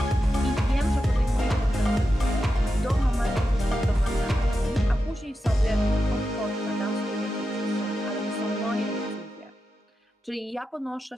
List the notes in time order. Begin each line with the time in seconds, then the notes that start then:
0.00 G#3 C#4 F4 C#5 G#5
0.11 kick, ride, shaker
0.23 C#2, clap, open hi-hat, shaker
0.33 C#2 C#3 G#3 C#4 F4 G#4 C#5 G#5, open hi-hat, high woodblock, shaker
0.46 shaker
0.57 kick, clap, ride, shaker
0.69 C#3 G#3 C#4 F4 G#4 C#5 G#5, shaker
0.81 C#2, open hi-hat, shaker
0.93 shaker
1.03 G#2 G#3 A#3 C4 D#4 G#4 A#4 D#5, kick, ride, shaker
1.16 high woodblock, shaker
1.27 G#1, open hi-hat, shaker
1.38 G#2 G#3 A#3 C4 D#4 A#4 C5 F5, shaker
1.50 kick, clap, ride, shaker
1.62 shaker
1.73 G#1 G#2 A#3 C4 D#4 G#4, open hi-hat, shaker
1.85 G#3 C4 D#4 A#4 F5, high woodblock, shaker
1.97 kick, ride, shaker
2.09 G#1, shaker
2.20 G#1 G#2 G#3 A#3 C4 D#4 F4 A#4 F5, open hi-hat, high woodblock, shaker
2.32 shaker
2.44 kick, clap, ride, shaker
2.55 G#2 G#3 A#3 C4 D#4 F4 A#4 F5, shaker
2.67 G#1, open hi-hat, shaker
2.79 shaker
2.89 G3 A#3 D#4 G4 A#4 D#5, kick, ride, shaker
3.02 high woodblock, shaker
3.13 D#1, open hi-hat, shaker
3.24 G3 A#3 D#4 A#4 C5 F5, shaker
3.37 kick, clap, ride, shaker
3.48 shaker
3.59 D#1 G3 A#3 D#4 G4, open hi-hat, shaker
3.71 G3 A#3 D#4 A#4 F5, high woodblock, shaker
3.83 kick, ride, shaker
3.95 D#1, clap, open hi-hat, shaker
4.06 D#1 G3 A#3 D#4 F4 A#4 F5, open hi-hat, high woodblock, shaker
4.18 shaker
4.29 G3 A#3 D#4 A#4, kick, clap, ride, shaker
4.41 G3 A#3 D#4 A#4 F5, shaker
4.53 D#1, open hi-hat, shaker
4.64 G3 A#3 D#4 A#4, shaker
4.74 G#1 G#3 A#3 C4 D#4 G#4 A#4 D#5, kick, snare
5.44 G#1 G#3 A#3 C4 D#4 G#4 A#4 D#5, kick, crash